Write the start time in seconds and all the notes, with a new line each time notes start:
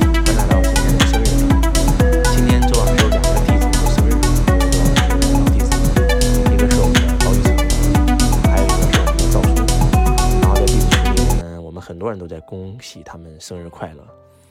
Already playing: E2 B2 E4 E5
0.01 E4, kick, low woodblock, shaker
0.14 E4, shaker
0.26 E1 E4, open hi-hat, ride
0.39 low woodblock, shaker
0.51 C#4 C#5, kick, shaker
0.64 E4, open hi-hat, shaker
0.76 E1 B4, open hi-hat, ride, low woodblock
0.89 mid tom, shaker
1.01 B4, kick, clap, shaker
1.13 G5, low woodblock, shaker
1.25 E1, open hi-hat, ride
1.38 shaker
1.50 E4, kick, low woodblock, shaker
1.63 E4, shaker
1.75 E1 E4, open hi-hat, ride
1.88 mid tom, low woodblock, shaker
2.00 B3 B4, kick, shaker
2.13 E4, shaker
2.25 E1 B4, open hi-hat, ride, low woodblock
2.37 shaker
2.49 B4, kick, shaker
2.62 G5, low woodblock, shaker
2.74 E1, open hi-hat, ride
2.87 E5, shaker
2.99 C#5, kick, clap, low woodblock, shaker
3.12 E5, shaker
3.24 E1 E4, open hi-hat, ride
3.37 low woodblock, shaker
3.48 B3 D4 D5, kick, low woodblock, shaker
3.61 B3, shaker
3.73 E1 B3, open hi-hat, ride
3.86 low woodblock, shaker
3.98 kick, shaker
4.11 B3, shaker
4.23 E1 F#4, open hi-hat, ride, low woodblock
4.36 shaker
4.48 C#4 F#4 C#5, kick, shaker
4.60 D5, open hi-hat, low woodblock, shaker
4.72 E1, open hi-hat, ride
4.85 mid tom, shaker
4.97 B3, kick, clap, low woodblock, shaker
5.10 B3, shaker
5.22 E1 B3, open hi-hat, ride
5.35 low woodblock, shaker
5.47 kick, shaker
5.60 B3, shaker
5.72 E1 F#4, open hi-hat, ride, low woodblock
5.84 mid tom, shaker
5.96 B3 F#4 B4, kick, shaker
6.09 D5, low woodblock, shaker
6.21 E1, open hi-hat, ride
6.34 shaker
6.46 B3, kick, low woodblock, shaker
6.59 B3, shaker
6.71 E1 B3, open hi-hat, ride
6.84 low woodblock, shaker
6.96 kick, clap, shaker
7.08 B3, shaker
7.20 E1 F#4, open hi-hat, ride, low woodblock
7.33 shaker
7.45 D4 F#4 D5, kick, shaker
7.58 D5, low woodblock, shaker
7.70 E1, open hi-hat, ride
7.83 shaker
7.95 B3, kick, low woodblock, shaker
8.08 B3, shaker
8.20 E1 B3, open hi-hat, ride
8.32 low woodblock, shaker
8.44 E4 E5, kick, shaker
8.57 B3, open hi-hat, shaker
8.69 E1 F#4, open hi-hat, ride, low woodblock
8.82 mid tom, shaker
8.94 F#4, kick, clap, shaker
9.07 D5, low woodblock, shaker
9.19 E1, open hi-hat, ride
9.32 shaker
9.44 B3, kick, low woodblock, shaker
9.56 B3, shaker
9.68 E1 B3, open hi-hat, ride
9.81 mid tom, low woodblock, shaker
9.93 F#4 F#5, kick, shaker
10.06 B3, mid tom, shaker
10.18 E1 F#4, open hi-hat, ride, low woodblock
10.31 shaker
10.43 F#4, kick, shaker
10.56 D5, low woodblock, shaker
10.68 E1, open hi-hat, ride
10.80 shaker
10.92 B3, kick, clap, low woodblock, shaker
11.05 B3, shaker
11.17 E1 B3, open hi-hat, ride
11.30 low woodblock, shaker